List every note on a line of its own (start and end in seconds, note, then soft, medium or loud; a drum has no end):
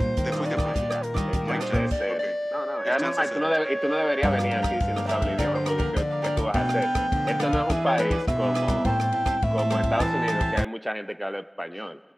0.00 0.13 A#2 medium
0.00 0.15 D#3 medium
0.00 0.26 G3 medium
0.00 0.27 D4 medium
0.00 0.27 F4 medium
0.00 0.47 C5 loud
0.00 muted cavaquinho stroke soft
0.00 kick medium
0.00 closed hi-hat soft
0.17 0.73 A#2 medium
0.17 0.55 D#3 medium
0.17 kick medium
0.17 closed hi-hat medium
0.32 0.72 G3 medium
0.32 0.72 D4 medium
0.32 0.72 F4 medium
0.32 0.44 G4 soft
0.32 0.45 D5 soft
0.32 0.44 D#5 soft
0.32 cross-stick medium
0.32 closed hi-hat soft
0.44 0.59 D4 medium
0.44 0.58 G4 soft
0.44 1.05 D5 medium
0.44 0.56 D5 medium
0.44 0.57 D#5 medium
0.44 closed hi-hat soft
0.57 0.71 D#3 medium
0.57 0.73 G4 soft
0.57 0.72 D5 medium
0.57 0.73 D#5 medium
0.57 kick medium
0.57 cross-stick medium
0.73 1.13 A#2 medium
0.73 1.31 D#3 medium
0.73 1.14 G3 medium
0.73 0.88 D4 medium
0.73 1.15 D4 medium
0.73 1.15 F4 medium
0.73 0.88 G4 medium
0.73 0.88 D5 medium
0.73 0.89 D#5 medium
0.73 kick medium
0.73 closed hi-hat medium
0.90 1.02 G4 soft
0.90 1.02 D5 soft
0.90 1.02 D#5 soft
0.90 cross-stick medium
1.02 1.61 A#4 medium
1.02 muted cavaquinho stroke soft
1.02 closed hi-hat soft
1.14 1.29 D#3 medium
1.14 1.42 G3 medium
1.14 1.43 D4 medium
1.14 1.46 G4 medium
1.14 1.44 D5 medium
1.14 1.45 D#5 medium
1.14 kick medium
1.14 cross-stick medium
1.14 closed hi-hat soft
1.18 1.43 F4 medium
1.33 1.89 A#2 medium
1.33 1.58 D#3 medium
1.33 kick medium
1.33 closed hi-hat medium
1.47 1.73 G3 medium
1.47 1.73 D4 medium
1.47 1.73 F4 medium
1.47 1.60 G4 soft
1.47 1.60 D5 soft
1.47 1.60 D#5 soft
1.47 closed hi-hat soft
1.60 1.75 D4 medium
1.60 1.73 G4 medium
1.60 1.89 C5 medium
1.60 1.71 D5 medium
1.60 1.73 D#5 medium
1.60 cross-stick medium
1.60 closed hi-hat soft
1.72 1.87 A#2 medium
1.72 2.29 A#3 medium
1.72 2.30 D4 medium
1.72 1.89 G4 soft
1.72 2.30 G4 medium
1.72 1.88 D5 soft
1.72 1.89 D#5 soft
1.72 kick medium
1.72 closed hi-hat soft
1.91 2.18 D5 medium
1.91 kick medium
1.91 crash medium
2.19 2.79 D5 medium
2.78 3.64 C#5 medium
3.65 4.24 C#5 medium
4.22 4.48 G2 loud
4.22 4.78 G2 medium
4.22 4.48 F3 medium
4.22 4.48 A#3 medium
4.22 4.48 D4 medium
4.22 4.36 G4 medium
4.22 4.37 A#4 medium
4.22 4.37 D5 medium
4.22 5.07 F5 medium
4.22 4.36 F5 medium
4.22 kick medium
4.22 ride soft
4.38 4.49 A#4 soft
4.38 4.50 D5 soft
4.38 4.51 F5 medium
4.38 cross-stick medium
4.50 4.79 F3 medium
4.50 4.79 A#3 medium
4.50 4.79 D4 medium
4.50 4.61 G4 soft
4.50 4.61 A#4 medium
4.50 4.62 D5 medium
4.50 4.62 F5 medium
4.50 ride soft
4.62 4.73 G4 medium
4.62 4.73 A#4 medium
4.62 4.74 D5 medium
4.62 4.74 F5 medium
4.62 kick medium
4.62 cross-stick medium
4.62 ride soft
4.80 5.30 G2 medium
4.80 5.36 D3 medium
4.80 kick medium
4.80 ride soft
4.95 5.20 F3 medium
4.95 5.21 A#3 medium
4.95 5.21 D4 medium
4.95 5.06 A#4 soft
4.95 5.06 D5 soft
4.95 5.07 F5 soft
4.95 cross-stick medium
5.06 5.36 G4 medium
5.06 5.36 A#4 medium
5.06 5.36 D5 medium
5.06 5.40 E5 medium
5.06 5.37 F5 medium
5.06 cross-stick medium
5.06 ride soft
5.22 5.33 F3 medium
5.22 5.34 A#3 medium
5.22 5.34 D4 medium
5.22 kick medium
5.22 ride medium
5.37 5.93 G2 medium
5.37 5.88 D3 medium
5.37 5.77 F3 medium
5.37 5.78 A#3 medium
5.37 5.78 D4 medium
5.37 5.63 G4 medium
5.37 5.64 A#4 medium
5.37 5.53 D5 medium
5.37 5.64 D5 medium
5.37 5.65 F5 medium
5.37 kick medium
5.37 cross-stick medium
5.37 ride medium
5.55 5.67 C5 medium
5.64 5.77 G4 soft
5.64 5.77 A#4 soft
5.64 5.78 D5 medium
5.64 5.78 F5 medium
5.64 cross-stick medium
5.64 ride medium
5.68 5.98 A#4 medium
5.78 6.20 F3 medium
5.78 6.20 A#3 medium
5.78 6.20 D4 medium
5.78 5.89 G4 medium
5.78 5.89 A#4 medium
5.78 5.89 D5 medium
5.78 5.90 F5 medium
5.78 kick medium
5.78 ride soft
5.96 6.46 D3 medium
5.96 6.52 D3 medium
5.96 6.38 D5 medium
5.96 kick medium
5.96 cross-stick medium
5.96 ride soft
6.11 6.22 A#4 soft
6.11 6.23 D5 soft
6.11 6.23 F5 medium
6.22 6.49 F3 medium
6.22 6.49 A#3 medium
6.22 6.50 D4 medium
6.22 6.37 G4 medium
6.22 6.37 A#4 medium
6.22 6.37 D5 medium
6.22 6.35 F5 medium
6.22 cross-stick medium
6.22 ride soft
6.36 6.52 A#4 soft
6.36 6.52 D5 soft
6.36 6.51 F5 medium
6.36 kick medium
6.36 cross-stick medium
6.36 ride medium
6.54 6.79 B2 loud
6.54 7.10 B2 medium
6.54 6.82 F3 medium
6.54 6.82 A3 medium
6.54 6.67 D4 medium
6.54 6.82 D4 medium
6.54 6.68 A4 medium
6.54 6.68 B4 medium
6.54 6.68 F5 medium
6.54 7.43 G5 loud
6.54 kick medium
6.54 ride medium
6.69 6.81 A4 soft
6.69 6.82 B4 soft
6.69 6.82 F5 medium
6.69 cross-stick medium
6.81 6.94 D4 soft
6.81 6.94 A4 medium
6.81 6.94 B4 medium
6.81 6.95 F5 medium
6.81 ride soft
6.95 7.35 F3 medium
6.95 7.35 A3 medium
6.95 7.05 D4 medium
6.95 7.35 D4 medium
6.95 7.05 A4 medium
6.95 7.06 B4 medium
6.95 7.06 F5 medium
6.95 kick medium
6.95 cross-stick medium
6.95 ride soft
7.12 7.67 B2 medium
7.12 7.61 D3 medium
7.12 kick medium
7.12 ride soft
7.27 7.38 A4 soft
7.27 7.39 B4 soft
7.27 7.40 F5 medium
7.27 cross-stick medium
7.39 7.59 F3 medium
7.39 7.59 A3 medium
7.39 7.68 D4 medium
7.39 7.59 D4 medium
7.39 7.68 A4 medium
7.39 7.68 B4 medium
7.39 7.69 F5 medium
7.39 7.73 F5 medium
7.39 cross-stick medium
7.39 ride medium
7.53 kick medium
7.53 ride soft
7.69 8.24 E3 medium
7.69 8.19 E3 medium
7.69 7.87 B3 medium
7.69 7.87 D4 medium
7.69 7.96 E4 medium
7.69 7.97 G#4 medium
7.69 7.87 G#4 medium
7.69 7.98 B4 medium
7.69 7.98 D5 medium
7.69 7.85 E5 loud
7.69 kick medium
7.69 cross-stick medium
7.69 ride medium
7.86 7.98 C#5 medium
7.98 8.37 B3 medium
7.98 8.37 D4 medium
7.98 8.10 E4 medium
7.98 8.10 G#4 soft
7.98 8.37 G#4 medium
7.98 8.25 B4 medium
7.98 8.11 B4 medium
7.98 8.11 D5 medium
7.98 cross-stick medium
7.98 ride medium
8.11 8.21 E4 medium
8.11 8.21 G#4 medium
8.11 8.21 B4 medium
8.11 8.21 D5 medium
8.11 kick medium
8.11 ride soft
8.27 8.82 B2 medium
8.27 8.76 B2 medium
8.27 8.87 E5 loud
8.27 kick medium
8.27 cross-stick medium
8.27 ride soft
8.42 8.67 B3 medium
8.42 8.67 D4 medium
8.42 8.53 G#4 soft
8.42 8.67 G#4 medium
8.42 8.54 B4 soft
8.42 8.55 D5 medium
8.54 8.68 E4 medium
8.54 8.68 G#4 medium
8.54 8.67 B4 medium
8.54 8.67 D5 medium
8.54 cross-stick medium
8.54 ride soft
8.68 9.22 G3 medium
8.68 9.23 C4 medium
8.68 9.23 E4 medium
8.68 8.83 G#4 soft
8.68 8.83 B4 medium
8.68 8.82 D5 medium
8.68 kick medium
8.68 cross-stick medium
8.68 ride soft
8.84 9.39 A2 medium
8.84 9.10 A2 loud
8.84 8.98 G4 medium
8.84 8.98 C5 medium
8.84 8.99 E5 medium
8.84 9.45 G5 loud
8.84 8.99 A5 medium
8.84 kick medium
8.84 ride soft
9.00 9.11 C5 soft
9.00 9.12 E5 soft
9.00 9.13 A5 medium
9.00 cross-stick medium
9.12 9.24 G4 medium
9.12 9.24 C5 soft
9.12 9.25 E5 medium
9.12 9.25 A5 medium
9.12 ride soft
9.25 9.66 G3 medium
9.25 9.66 C4 medium
9.25 9.66 E4 medium
9.25 9.36 G4 medium
9.25 9.36 C5 medium
9.25 9.36 E5 medium
9.25 9.36 A5 medium
9.25 kick medium
9.25 cross-stick medium
9.25 ride soft
9.42 9.92 A2 medium
9.42 9.97 E3 medium
9.42 10.02 E5 loud
9.42 kick medium
9.42 ride soft
9.58 9.69 C5 soft
9.58 9.70 E5 soft
9.58 9.70 A5 medium
9.58 cross-stick medium
9.70 10.08 G3 medium
9.70 10.08 C4 medium
9.70 10.08 E4 medium
9.70 9.98 G4 medium
9.70 9.98 C5 medium
9.70 9.99 E5 medium
9.70 9.99 A5 medium
9.70 cross-stick medium
9.70 ride soft
9.83 kick medium
9.83 ride soft
10.00 10.54 A2 medium
10.00 10.49 E3 medium
10.00 10.26 G4 medium
10.00 10.27 C5 medium
10.00 10.28 E5 medium
10.00 10.59 A5 loud
10.00 10.28 A5 medium
10.00 kick medium
10.00 cross-stick medium
10.00 ride soft
10.28 10.55 G3 medium
10.28 10.56 C4 medium
10.28 10.56 E4 medium
10.28 10.39 G4 soft
10.28 10.39 C5 medium
10.28 10.40 E5 medium
10.28 10.40 A5 medium
10.28 cross-stick medium
10.28 ride soft
10.40 10.51 G4 medium
10.40 10.51 C5 medium
10.40 10.51 E5 medium
10.40 10.51 A5 medium
10.40 kick medium
10.40 ride soft
10.57 10.64 A2 medium
10.57 10.64 E3 medium
10.57 10.64 C5 loud
10.57 kick medium
10.57 cross-stick medium
10.57 ride soft